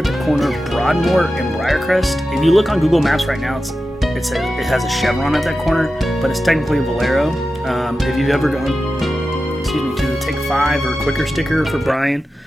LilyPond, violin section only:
\new Staff \with { instrumentName = "Violin section" } { \time 6/8 \key gis \minor \tempo 4. = 60 gis''2. | ais''4 gis''4. r8 | b''2. | ais''4 ais''2 |
gis''4 bis''2 | cis'''2~ cis'''8 e''8 | }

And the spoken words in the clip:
at the corner of Broadmoor and Briarcrest. If you look on Google Maps right now, it's it says it has a chevron at that corner, but it's technically a Valero. Um, if you've ever gone, excuse me, to the Take Five or Quicker sticker for Bryan,